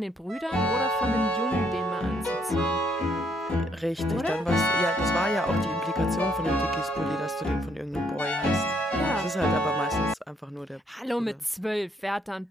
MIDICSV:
0, 0, Header, 1, 6, 480
1, 0, Start_track
1, 0, Key_signature, 3, "minor"
1, 0, Tempo, 493827
1, 514, Time_signature, 4, 2, 24, 8
1, 9854, End_track
2, 0, Start_track
2, 0, Title_t, "Bandoneon"
2, 0, Program_c, 0, 23
2, 284, Note_on_c, 0, 76, 72
2, 390, Note_off_c, 0, 76, 0
2, 524, Note_on_c, 0, 78, 84
2, 539, Note_on_c, 0, 69, 62
2, 541, Note_on_c, 0, 73, 65
2, 969, Note_off_c, 0, 78, 0
2, 995, Note_on_c, 0, 78, 81
2, 1002, Note_off_c, 0, 73, 0
2, 1003, Note_off_c, 0, 69, 0
2, 1016, Note_on_c, 0, 73, 59
2, 1018, Note_on_c, 0, 69, 62
2, 1445, Note_off_c, 0, 78, 0
2, 1478, Note_off_c, 0, 73, 0
2, 1493, Note_on_c, 0, 73, 60
2, 1501, Note_off_c, 0, 69, 0
2, 1515, Note_on_c, 0, 69, 49
2, 1519, Note_on_c, 0, 66, 47
2, 1935, Note_off_c, 0, 73, 0
2, 2219, Note_on_c, 0, 74, 76
2, 2323, Note_off_c, 0, 74, 0
2, 2421, Note_off_c, 0, 69, 0
2, 2423, Note_off_c, 0, 66, 0
2, 2488, Note_on_c, 0, 73, 90
2, 2494, Note_on_c, 0, 68, 64
2, 2497, Note_on_c, 0, 64, 59
2, 2912, Note_off_c, 0, 73, 0
2, 3385, Note_off_c, 0, 68, 0
2, 3387, Note_off_c, 0, 64, 0
2, 4171, Note_on_c, 0, 80, 80
2, 4266, Note_off_c, 0, 80, 0
2, 4384, Note_on_c, 0, 76, 64
2, 4385, Note_on_c, 0, 73, 72
2, 4395, Note_on_c, 0, 81, 99
2, 4821, Note_off_c, 0, 81, 0
2, 4839, Note_off_c, 0, 73, 0
2, 4846, Note_off_c, 0, 76, 0
2, 4853, Note_on_c, 0, 73, 63
2, 4860, Note_on_c, 0, 76, 62
2, 4865, Note_on_c, 0, 81, 85
2, 5296, Note_off_c, 0, 81, 0
2, 5323, Note_off_c, 0, 73, 0
2, 5324, Note_off_c, 0, 76, 0
2, 5338, Note_on_c, 0, 73, 51
2, 5338, Note_on_c, 0, 76, 65
2, 5344, Note_on_c, 0, 69, 50
2, 5772, Note_off_c, 0, 76, 0
2, 6042, Note_on_c, 0, 78, 73
2, 6147, Note_off_c, 0, 78, 0
2, 6243, Note_off_c, 0, 73, 0
2, 6247, Note_off_c, 0, 69, 0
2, 6290, Note_on_c, 0, 77, 80
2, 6299, Note_on_c, 0, 68, 62
2, 6300, Note_on_c, 0, 73, 61
2, 6726, Note_off_c, 0, 77, 0
2, 7204, Note_off_c, 0, 68, 0
2, 7205, Note_off_c, 0, 73, 0
2, 7967, Note_on_c, 0, 81, 78
2, 8015, Note_off_c, 0, 81, 0
2, 8027, Note_on_c, 0, 80, 67
2, 8078, Note_off_c, 0, 80, 0
2, 8089, Note_on_c, 0, 81, 78
2, 8192, Note_off_c, 0, 81, 0
2, 8197, Note_on_c, 0, 80, 87
2, 8199, Note_on_c, 0, 76, 67
2, 8207, Note_on_c, 0, 73, 71
2, 8641, Note_off_c, 0, 80, 0
2, 8666, Note_on_c, 0, 78, 75
2, 8776, Note_on_c, 0, 81, 75
2, 8792, Note_off_c, 0, 78, 0
2, 8894, Note_off_c, 0, 81, 0
2, 8901, Note_on_c, 0, 80, 73
2, 9011, Note_off_c, 0, 80, 0
2, 9116, Note_off_c, 0, 76, 0
2, 9120, Note_off_c, 0, 73, 0
2, 9157, Note_on_c, 0, 78, 85
2, 9174, Note_on_c, 0, 69, 61
2, 9174, Note_on_c, 0, 73, 60
2, 9599, Note_off_c, 0, 78, 0
2, 9633, Note_on_c, 0, 80, 73
2, 9640, Note_off_c, 0, 73, 0
2, 9655, Note_on_c, 0, 73, 57
2, 9657, Note_on_c, 0, 76, 60
2, 9854, Note_off_c, 0, 69, 0
2, 9854, Note_off_c, 0, 73, 0
2, 9854, Note_off_c, 0, 76, 0
2, 9854, Note_off_c, 0, 80, 0
2, 9854, End_track
3, 0, Start_track
3, 0, Title_t, "Violin"
3, 0, Program_c, 1, 40
3, 488, Note_on_c, 1, 73, 77
3, 949, Note_off_c, 1, 73, 0
3, 961, Note_on_c, 1, 73, 67
3, 1426, Note_off_c, 1, 73, 0
3, 1442, Note_on_c, 1, 69, 51
3, 1908, Note_off_c, 1, 69, 0
3, 2184, Note_on_c, 1, 71, 68
3, 2296, Note_off_c, 1, 71, 0
3, 2427, Note_on_c, 1, 68, 70
3, 2879, Note_off_c, 1, 68, 0
3, 4130, Note_on_c, 1, 76, 63
3, 4235, Note_off_c, 1, 76, 0
3, 4361, Note_on_c, 1, 78, 76
3, 4803, Note_off_c, 1, 78, 0
3, 4822, Note_on_c, 1, 78, 62
3, 5273, Note_off_c, 1, 78, 0
3, 5301, Note_on_c, 1, 73, 55
3, 5752, Note_off_c, 1, 73, 0
3, 6018, Note_on_c, 1, 74, 68
3, 6129, Note_off_c, 1, 74, 0
3, 6266, Note_on_c, 1, 73, 70
3, 6713, Note_off_c, 1, 73, 0
3, 7957, Note_on_c, 1, 78, 64
3, 8006, Note_off_c, 1, 78, 0
3, 8012, Note_on_c, 1, 77, 52
3, 8038, Note_off_c, 1, 77, 0
3, 8044, Note_on_c, 1, 78, 55
3, 8168, Note_off_c, 1, 78, 0
3, 8174, Note_on_c, 1, 76, 75
3, 8629, Note_off_c, 1, 76, 0
3, 8651, Note_on_c, 1, 73, 60
3, 8763, Note_off_c, 1, 73, 0
3, 8769, Note_on_c, 1, 78, 63
3, 8887, Note_off_c, 1, 78, 0
3, 8893, Note_on_c, 1, 76, 69
3, 9004, Note_off_c, 1, 76, 0
3, 9136, Note_on_c, 1, 73, 66
3, 9588, Note_off_c, 1, 73, 0
3, 9610, Note_on_c, 1, 76, 65
3, 9854, Note_off_c, 1, 76, 0
3, 9854, End_track
4, 0, Start_track
4, 0, Title_t, "String section"
4, 0, Program_c, 2, 48
4, 8182, Note_on_c, 2, 57, 62
4, 8184, Note_on_c, 2, 64, 54
4, 8186, Note_on_c, 2, 66, 69
4, 8389, Note_off_c, 2, 57, 0
4, 8390, Note_off_c, 2, 64, 0
4, 8390, Note_off_c, 2, 66, 0
4, 8665, Note_on_c, 2, 57, 38
4, 8666, Note_on_c, 2, 64, 36
4, 8670, Note_on_c, 2, 66, 46
4, 8870, Note_off_c, 2, 57, 0
4, 8870, Note_off_c, 2, 64, 0
4, 8872, Note_off_c, 2, 66, 0
4, 9145, Note_on_c, 2, 57, 64
4, 9148, Note_on_c, 2, 64, 54
4, 9149, Note_on_c, 2, 66, 60
4, 9349, Note_off_c, 2, 57, 0
4, 9350, Note_off_c, 2, 64, 0
4, 9351, Note_off_c, 2, 66, 0
4, 9632, Note_on_c, 2, 57, 40
4, 9635, Note_on_c, 2, 64, 38
4, 9637, Note_on_c, 2, 66, 46
4, 9831, Note_off_c, 2, 57, 0
4, 9833, Note_off_c, 2, 64, 0
4, 9833, Note_off_c, 2, 66, 0
4, 9854, End_track
5, 0, Start_track
5, 0, Title_t, "Nylon-string guitar"
5, 0, Program_c, 3, 24
5, 503, Note_on_c, 3, 49, 66
5, 507, Note_on_c, 3, 54, 64
5, 513, Note_on_c, 3, 66, 75
5, 515, Note_on_c, 3, 61, 74
5, 516, Note_on_c, 3, 57, 73
5, 596, Note_off_c, 3, 49, 0
5, 598, Note_off_c, 3, 54, 0
5, 601, Note_off_c, 3, 66, 0
5, 602, Note_off_c, 3, 61, 0
5, 603, Note_off_c, 3, 57, 0
5, 989, Note_on_c, 3, 49, 49
5, 994, Note_on_c, 3, 54, 48
5, 996, Note_on_c, 3, 57, 47
5, 999, Note_on_c, 3, 61, 51
5, 1003, Note_on_c, 3, 66, 52
5, 1158, Note_off_c, 3, 49, 0
5, 1161, Note_off_c, 3, 54, 0
5, 1162, Note_off_c, 3, 57, 0
5, 1163, Note_off_c, 3, 61, 0
5, 1166, Note_off_c, 3, 66, 0
5, 1468, Note_on_c, 3, 49, 66
5, 1471, Note_on_c, 3, 54, 74
5, 1477, Note_on_c, 3, 57, 64
5, 1477, Note_on_c, 3, 61, 80
5, 1478, Note_on_c, 3, 66, 81
5, 1561, Note_off_c, 3, 49, 0
5, 1562, Note_off_c, 3, 54, 0
5, 1566, Note_off_c, 3, 57, 0
5, 1566, Note_off_c, 3, 61, 0
5, 1566, Note_off_c, 3, 66, 0
5, 1948, Note_on_c, 3, 49, 51
5, 1948, Note_on_c, 3, 54, 52
5, 1949, Note_on_c, 3, 61, 57
5, 1950, Note_on_c, 3, 57, 54
5, 1954, Note_on_c, 3, 66, 57
5, 2119, Note_off_c, 3, 49, 0
5, 2119, Note_off_c, 3, 54, 0
5, 2120, Note_off_c, 3, 57, 0
5, 2120, Note_off_c, 3, 61, 0
5, 2123, Note_off_c, 3, 66, 0
5, 2420, Note_on_c, 3, 52, 70
5, 2424, Note_on_c, 3, 56, 72
5, 2429, Note_on_c, 3, 61, 71
5, 2435, Note_on_c, 3, 64, 77
5, 2518, Note_off_c, 3, 52, 0
5, 2520, Note_off_c, 3, 56, 0
5, 2522, Note_off_c, 3, 61, 0
5, 2526, Note_off_c, 3, 64, 0
5, 2911, Note_on_c, 3, 52, 49
5, 2920, Note_on_c, 3, 61, 53
5, 2922, Note_on_c, 3, 56, 54
5, 2924, Note_on_c, 3, 64, 56
5, 3080, Note_off_c, 3, 52, 0
5, 3084, Note_off_c, 3, 61, 0
5, 3085, Note_off_c, 3, 56, 0
5, 3086, Note_off_c, 3, 64, 0
5, 3393, Note_on_c, 3, 52, 70
5, 3399, Note_on_c, 3, 56, 74
5, 3399, Note_on_c, 3, 61, 72
5, 3403, Note_on_c, 3, 64, 78
5, 3482, Note_off_c, 3, 52, 0
5, 3485, Note_off_c, 3, 56, 0
5, 3485, Note_off_c, 3, 61, 0
5, 3487, Note_off_c, 3, 64, 0
5, 3868, Note_on_c, 3, 52, 56
5, 3870, Note_on_c, 3, 56, 53
5, 3873, Note_on_c, 3, 64, 64
5, 3875, Note_on_c, 3, 61, 65
5, 4036, Note_off_c, 3, 52, 0
5, 4037, Note_off_c, 3, 56, 0
5, 4039, Note_off_c, 3, 64, 0
5, 4040, Note_off_c, 3, 61, 0
5, 4352, Note_on_c, 3, 49, 68
5, 4353, Note_on_c, 3, 52, 74
5, 4353, Note_on_c, 3, 61, 73
5, 4355, Note_on_c, 3, 57, 82
5, 4361, Note_on_c, 3, 66, 78
5, 4440, Note_off_c, 3, 49, 0
5, 4441, Note_off_c, 3, 52, 0
5, 4441, Note_off_c, 3, 61, 0
5, 4442, Note_off_c, 3, 57, 0
5, 4445, Note_off_c, 3, 66, 0
5, 4824, Note_on_c, 3, 52, 49
5, 4827, Note_on_c, 3, 49, 50
5, 4828, Note_on_c, 3, 57, 56
5, 4830, Note_on_c, 3, 61, 52
5, 4834, Note_on_c, 3, 66, 59
5, 4993, Note_off_c, 3, 52, 0
5, 4994, Note_off_c, 3, 49, 0
5, 4995, Note_off_c, 3, 57, 0
5, 4996, Note_off_c, 3, 61, 0
5, 4998, Note_off_c, 3, 66, 0
5, 5310, Note_on_c, 3, 52, 74
5, 5311, Note_on_c, 3, 57, 75
5, 5312, Note_on_c, 3, 49, 70
5, 5313, Note_on_c, 3, 61, 73
5, 5318, Note_on_c, 3, 66, 78
5, 5398, Note_off_c, 3, 52, 0
5, 5398, Note_off_c, 3, 57, 0
5, 5399, Note_off_c, 3, 49, 0
5, 5399, Note_off_c, 3, 61, 0
5, 5402, Note_off_c, 3, 66, 0
5, 5785, Note_on_c, 3, 49, 50
5, 5788, Note_on_c, 3, 52, 52
5, 5792, Note_on_c, 3, 61, 60
5, 5793, Note_on_c, 3, 66, 58
5, 5795, Note_on_c, 3, 57, 52
5, 5952, Note_off_c, 3, 49, 0
5, 5954, Note_off_c, 3, 52, 0
5, 5956, Note_off_c, 3, 61, 0
5, 5956, Note_off_c, 3, 66, 0
5, 5957, Note_off_c, 3, 57, 0
5, 6262, Note_on_c, 3, 49, 67
5, 6264, Note_on_c, 3, 56, 73
5, 6267, Note_on_c, 3, 65, 78
5, 6269, Note_on_c, 3, 61, 68
5, 6272, Note_on_c, 3, 68, 75
5, 6352, Note_off_c, 3, 49, 0
5, 6353, Note_off_c, 3, 56, 0
5, 6355, Note_off_c, 3, 65, 0
5, 6356, Note_off_c, 3, 61, 0
5, 6358, Note_off_c, 3, 68, 0
5, 6755, Note_on_c, 3, 49, 51
5, 6763, Note_on_c, 3, 56, 49
5, 6765, Note_on_c, 3, 65, 53
5, 6766, Note_on_c, 3, 61, 50
5, 6768, Note_on_c, 3, 68, 57
5, 6916, Note_off_c, 3, 49, 0
5, 6920, Note_off_c, 3, 56, 0
5, 6921, Note_off_c, 3, 61, 0
5, 6921, Note_off_c, 3, 65, 0
5, 6923, Note_off_c, 3, 68, 0
5, 7234, Note_on_c, 3, 65, 72
5, 7235, Note_on_c, 3, 49, 68
5, 7235, Note_on_c, 3, 61, 70
5, 7238, Note_on_c, 3, 56, 72
5, 7239, Note_on_c, 3, 68, 75
5, 7319, Note_off_c, 3, 49, 0
5, 7319, Note_off_c, 3, 61, 0
5, 7319, Note_off_c, 3, 65, 0
5, 7321, Note_off_c, 3, 56, 0
5, 7321, Note_off_c, 3, 68, 0
5, 7723, Note_on_c, 3, 49, 52
5, 7726, Note_on_c, 3, 56, 54
5, 7726, Note_on_c, 3, 61, 51
5, 7728, Note_on_c, 3, 65, 58
5, 7728, Note_on_c, 3, 68, 58
5, 7881, Note_off_c, 3, 49, 0
5, 7883, Note_off_c, 3, 56, 0
5, 7883, Note_off_c, 3, 61, 0
5, 7884, Note_off_c, 3, 65, 0
5, 7884, Note_off_c, 3, 68, 0
5, 8195, Note_on_c, 3, 49, 70
5, 8196, Note_on_c, 3, 57, 64
5, 8201, Note_on_c, 3, 61, 71
5, 8201, Note_on_c, 3, 66, 71
5, 8203, Note_on_c, 3, 52, 69
5, 8280, Note_off_c, 3, 49, 0
5, 8281, Note_off_c, 3, 57, 0
5, 8283, Note_off_c, 3, 61, 0
5, 8283, Note_off_c, 3, 66, 0
5, 8284, Note_off_c, 3, 52, 0
5, 8671, Note_on_c, 3, 57, 52
5, 8672, Note_on_c, 3, 49, 47
5, 8672, Note_on_c, 3, 52, 53
5, 8677, Note_on_c, 3, 66, 56
5, 8682, Note_on_c, 3, 61, 54
5, 8836, Note_off_c, 3, 49, 0
5, 8836, Note_off_c, 3, 52, 0
5, 8836, Note_off_c, 3, 57, 0
5, 8839, Note_off_c, 3, 66, 0
5, 8841, Note_off_c, 3, 61, 0
5, 9145, Note_on_c, 3, 49, 67
5, 9146, Note_on_c, 3, 52, 78
5, 9153, Note_on_c, 3, 57, 67
5, 9153, Note_on_c, 3, 61, 74
5, 9156, Note_on_c, 3, 66, 78
5, 9235, Note_off_c, 3, 49, 0
5, 9235, Note_off_c, 3, 52, 0
5, 9238, Note_off_c, 3, 61, 0
5, 9239, Note_off_c, 3, 57, 0
5, 9240, Note_off_c, 3, 66, 0
5, 9628, Note_on_c, 3, 49, 55
5, 9632, Note_on_c, 3, 52, 57
5, 9637, Note_on_c, 3, 57, 54
5, 9641, Note_on_c, 3, 61, 52
5, 9643, Note_on_c, 3, 66, 62
5, 9792, Note_off_c, 3, 49, 0
5, 9794, Note_off_c, 3, 52, 0
5, 9797, Note_off_c, 3, 57, 0
5, 9799, Note_off_c, 3, 61, 0
5, 9800, Note_off_c, 3, 66, 0
5, 9854, End_track
6, 0, Start_track
6, 0, Title_t, "Double bass"
6, 0, Program_c, 4, 43
6, 510, Note_on_c, 4, 30, 71
6, 715, Note_off_c, 4, 30, 0
6, 991, Note_on_c, 4, 37, 45
6, 1197, Note_off_c, 4, 37, 0
6, 1476, Note_on_c, 4, 30, 74
6, 1680, Note_off_c, 4, 30, 0
6, 1959, Note_on_c, 4, 37, 44
6, 2162, Note_off_c, 4, 37, 0
6, 2432, Note_on_c, 4, 40, 69
6, 2638, Note_off_c, 4, 40, 0
6, 2917, Note_on_c, 4, 40, 45
6, 3119, Note_off_c, 4, 40, 0
6, 3403, Note_on_c, 4, 40, 74
6, 3601, Note_off_c, 4, 40, 0
6, 3888, Note_on_c, 4, 40, 49
6, 4083, Note_off_c, 4, 40, 0
6, 4356, Note_on_c, 4, 30, 68
6, 4557, Note_off_c, 4, 30, 0
6, 4843, Note_on_c, 4, 37, 50
6, 5039, Note_off_c, 4, 37, 0
6, 5318, Note_on_c, 4, 30, 75
6, 5516, Note_off_c, 4, 30, 0
6, 5798, Note_on_c, 4, 37, 52
6, 5995, Note_off_c, 4, 37, 0
6, 6029, Note_on_c, 4, 35, 45
6, 6269, Note_off_c, 4, 35, 0
6, 6275, Note_on_c, 4, 37, 72
6, 6473, Note_off_c, 4, 37, 0
6, 6753, Note_on_c, 4, 32, 49
6, 6952, Note_off_c, 4, 32, 0
6, 7233, Note_on_c, 4, 37, 71
6, 7433, Note_off_c, 4, 37, 0
6, 7711, Note_on_c, 4, 32, 48
6, 7912, Note_off_c, 4, 32, 0
6, 8196, Note_on_c, 4, 30, 72
6, 8396, Note_off_c, 4, 30, 0
6, 8682, Note_on_c, 4, 37, 47
6, 8878, Note_off_c, 4, 37, 0
6, 9156, Note_on_c, 4, 30, 77
6, 9354, Note_off_c, 4, 30, 0
6, 9635, Note_on_c, 4, 37, 48
6, 9833, Note_off_c, 4, 37, 0
6, 9854, End_track
0, 0, End_of_file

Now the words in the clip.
den Brüdern oder von einem Jungen, den mal anzuziehen. Richtig, Oder? dann war's ja, das war ja auch die Implikation von dem Dickies Pulli, dass du den von irgendeinem Boy hast. Ja. Das ist halt aber meistens einfach nur der Hallo mit zwölf, wer hat da einen